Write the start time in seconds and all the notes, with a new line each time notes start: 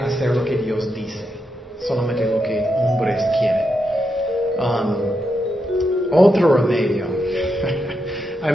0.05 G#4
0.53 A4
1.82 B4
2.17 C#5
2.40 D#5
2.64 E5
2.88 F#5
3.11 E5
3.34 E5
3.58 D#5
3.93 C#5
4.28 A#4
4.52 B4
4.75 G#4
4.99 B4
5.22 A#4
5.46 G#4
5.69 F#4
5.92 F4
6.15 G#4
6.39 F4
6.62 F#4
6.86 G#4
7.10 A#4
7.34 C#5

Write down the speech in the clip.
hacer lo que Dios dice, solamente lo que hombres quieren. Um, otro remedio. Hay